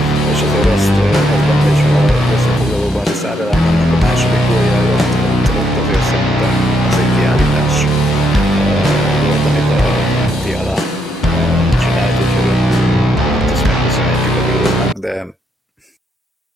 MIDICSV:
0, 0, Header, 1, 4, 480
1, 0, Start_track
1, 0, Key_signature, 2, "minor"
1, 0, Tempo, 964630
1, 1035, Time_signature, 4, 2, 24, 8
1, 7427, End_track
2, 0, Start_track
2, 0, Title_t, "Distorted electric guitar"
2, 0, Program_c, 0, 30
2, 0, Note_on_c, 0, 38, 118
2, 308, Note_off_c, 0, 38, 0
2, 316, Note_on_c, 0, 43, 111
2, 548, Note_off_c, 0, 43, 0
2, 552, Note_on_c, 0, 38, 105
2, 1026, Note_off_c, 0, 38, 0
2, 1037, Note_on_c, 0, 35, 109
2, 1268, Note_off_c, 0, 35, 0
2, 1277, Note_on_c, 0, 35, 79
2, 1468, Note_off_c, 0, 35, 0
2, 1756, Note_on_c, 0, 40, 118
2, 1988, Note_off_c, 0, 40, 0
2, 1992, Note_on_c, 0, 35, 114
2, 2705, Note_off_c, 0, 35, 0
2, 2714, Note_on_c, 0, 38, 106
2, 2946, Note_off_c, 0, 38, 0
2, 2952, Note_on_c, 0, 35, 110
2, 3665, Note_off_c, 0, 35, 0
2, 3669, Note_on_c, 0, 38, 119
2, 4144, Note_off_c, 0, 38, 0
2, 4151, Note_on_c, 0, 43, 94
2, 4389, Note_off_c, 0, 43, 0
2, 4389, Note_on_c, 0, 38, 100
2, 4864, Note_off_c, 0, 38, 0
2, 4868, Note_on_c, 0, 35, 115
2, 5103, Note_off_c, 0, 35, 0
2, 5109, Note_on_c, 0, 35, 73
2, 5303, Note_off_c, 0, 35, 0
2, 5588, Note_on_c, 0, 40, 117
2, 5825, Note_off_c, 0, 40, 0
2, 5831, Note_on_c, 0, 35, 103
2, 6544, Note_off_c, 0, 35, 0
2, 6546, Note_on_c, 0, 38, 101
2, 6785, Note_off_c, 0, 38, 0
2, 6792, Note_on_c, 0, 35, 101
2, 7427, Note_off_c, 0, 35, 0
2, 7427, End_track
3, 0, Start_track
3, 0, Title_t, "Picked electric bass"
3, 0, Program_c, 1, 34
3, 0, Note_on_c, 1, 26, 99
3, 295, Note_off_c, 1, 26, 0
3, 316, Note_on_c, 1, 31, 91
3, 539, Note_off_c, 1, 31, 0
3, 556, Note_on_c, 1, 26, 95
3, 1016, Note_off_c, 1, 26, 0
3, 1038, Note_on_c, 1, 23, 87
3, 1260, Note_off_c, 1, 23, 0
3, 1271, Note_on_c, 1, 23, 82
3, 1496, Note_off_c, 1, 23, 0
3, 1758, Note_on_c, 1, 28, 98
3, 1979, Note_off_c, 1, 28, 0
3, 1999, Note_on_c, 1, 23, 102
3, 2696, Note_off_c, 1, 23, 0
3, 2717, Note_on_c, 1, 26, 100
3, 2938, Note_off_c, 1, 26, 0
3, 2957, Note_on_c, 1, 23, 87
3, 3655, Note_off_c, 1, 23, 0
3, 3677, Note_on_c, 1, 26, 109
3, 4135, Note_off_c, 1, 26, 0
3, 4155, Note_on_c, 1, 31, 100
3, 4377, Note_off_c, 1, 31, 0
3, 4394, Note_on_c, 1, 26, 91
3, 4854, Note_off_c, 1, 26, 0
3, 4873, Note_on_c, 1, 23, 80
3, 5097, Note_off_c, 1, 23, 0
3, 5109, Note_on_c, 1, 23, 74
3, 5335, Note_off_c, 1, 23, 0
3, 5592, Note_on_c, 1, 28, 103
3, 5817, Note_off_c, 1, 28, 0
3, 5833, Note_on_c, 1, 23, 104
3, 6536, Note_off_c, 1, 23, 0
3, 6557, Note_on_c, 1, 26, 88
3, 6781, Note_off_c, 1, 26, 0
3, 6796, Note_on_c, 1, 23, 78
3, 7427, Note_off_c, 1, 23, 0
3, 7427, End_track
4, 0, Start_track
4, 0, Title_t, "Drums"
4, 77, Note_on_c, 9, 46, 83
4, 126, Note_off_c, 9, 46, 0
4, 318, Note_on_c, 9, 36, 112
4, 321, Note_on_c, 9, 46, 66
4, 368, Note_off_c, 9, 36, 0
4, 371, Note_off_c, 9, 46, 0
4, 560, Note_on_c, 9, 46, 83
4, 570, Note_on_c, 9, 38, 119
4, 610, Note_off_c, 9, 46, 0
4, 620, Note_off_c, 9, 38, 0
4, 801, Note_on_c, 9, 46, 61
4, 851, Note_off_c, 9, 46, 0
4, 1039, Note_on_c, 9, 36, 107
4, 1040, Note_on_c, 9, 46, 85
4, 1089, Note_off_c, 9, 36, 0
4, 1090, Note_off_c, 9, 46, 0
4, 1279, Note_on_c, 9, 46, 62
4, 1328, Note_off_c, 9, 46, 0
4, 1516, Note_on_c, 9, 46, 75
4, 1526, Note_on_c, 9, 38, 111
4, 1566, Note_off_c, 9, 46, 0
4, 1576, Note_off_c, 9, 38, 0
4, 1758, Note_on_c, 9, 36, 103
4, 1759, Note_on_c, 9, 46, 62
4, 1808, Note_off_c, 9, 36, 0
4, 1809, Note_off_c, 9, 46, 0
4, 1998, Note_on_c, 9, 36, 103
4, 1998, Note_on_c, 9, 46, 77
4, 2047, Note_off_c, 9, 46, 0
4, 2048, Note_off_c, 9, 36, 0
4, 2240, Note_on_c, 9, 46, 59
4, 2290, Note_off_c, 9, 46, 0
4, 2477, Note_on_c, 9, 46, 88
4, 2487, Note_on_c, 9, 38, 127
4, 2527, Note_off_c, 9, 46, 0
4, 2537, Note_off_c, 9, 38, 0
4, 2717, Note_on_c, 9, 36, 103
4, 2721, Note_on_c, 9, 46, 61
4, 2767, Note_off_c, 9, 36, 0
4, 2770, Note_off_c, 9, 46, 0
4, 2957, Note_on_c, 9, 36, 100
4, 2957, Note_on_c, 9, 49, 97
4, 3007, Note_off_c, 9, 36, 0
4, 3007, Note_off_c, 9, 49, 0
4, 3199, Note_on_c, 9, 46, 60
4, 3248, Note_off_c, 9, 46, 0
4, 3437, Note_on_c, 9, 46, 77
4, 3447, Note_on_c, 9, 38, 116
4, 3487, Note_off_c, 9, 46, 0
4, 3496, Note_off_c, 9, 38, 0
4, 3677, Note_on_c, 9, 36, 104
4, 3681, Note_on_c, 9, 46, 65
4, 3726, Note_off_c, 9, 36, 0
4, 3731, Note_off_c, 9, 46, 0
4, 3918, Note_on_c, 9, 46, 80
4, 3968, Note_off_c, 9, 46, 0
4, 4155, Note_on_c, 9, 36, 108
4, 4157, Note_on_c, 9, 46, 66
4, 4205, Note_off_c, 9, 36, 0
4, 4206, Note_off_c, 9, 46, 0
4, 4396, Note_on_c, 9, 46, 89
4, 4406, Note_on_c, 9, 38, 106
4, 4446, Note_off_c, 9, 46, 0
4, 4456, Note_off_c, 9, 38, 0
4, 4634, Note_on_c, 9, 46, 62
4, 4684, Note_off_c, 9, 46, 0
4, 4872, Note_on_c, 9, 46, 85
4, 4873, Note_on_c, 9, 36, 113
4, 4922, Note_off_c, 9, 46, 0
4, 4923, Note_off_c, 9, 36, 0
4, 5117, Note_on_c, 9, 46, 62
4, 5166, Note_off_c, 9, 46, 0
4, 5354, Note_on_c, 9, 46, 88
4, 5363, Note_on_c, 9, 38, 110
4, 5403, Note_off_c, 9, 46, 0
4, 5413, Note_off_c, 9, 38, 0
4, 5593, Note_on_c, 9, 36, 99
4, 5594, Note_on_c, 9, 46, 59
4, 5643, Note_off_c, 9, 36, 0
4, 5643, Note_off_c, 9, 46, 0
4, 5834, Note_on_c, 9, 36, 113
4, 5836, Note_on_c, 9, 46, 84
4, 5884, Note_off_c, 9, 36, 0
4, 5886, Note_off_c, 9, 46, 0
4, 6076, Note_on_c, 9, 46, 59
4, 6126, Note_off_c, 9, 46, 0
4, 6325, Note_on_c, 9, 38, 72
4, 6375, Note_off_c, 9, 38, 0
4, 6436, Note_on_c, 9, 48, 68
4, 6485, Note_off_c, 9, 48, 0
4, 6554, Note_on_c, 9, 45, 81
4, 6604, Note_off_c, 9, 45, 0
4, 6672, Note_on_c, 9, 43, 82
4, 6722, Note_off_c, 9, 43, 0
4, 6791, Note_on_c, 9, 49, 96
4, 6795, Note_on_c, 9, 36, 104
4, 6841, Note_off_c, 9, 49, 0
4, 6845, Note_off_c, 9, 36, 0
4, 7038, Note_on_c, 9, 46, 59
4, 7088, Note_off_c, 9, 46, 0
4, 7283, Note_on_c, 9, 46, 79
4, 7293, Note_on_c, 9, 38, 113
4, 7333, Note_off_c, 9, 46, 0
4, 7342, Note_off_c, 9, 38, 0
4, 7427, End_track
0, 0, End_of_file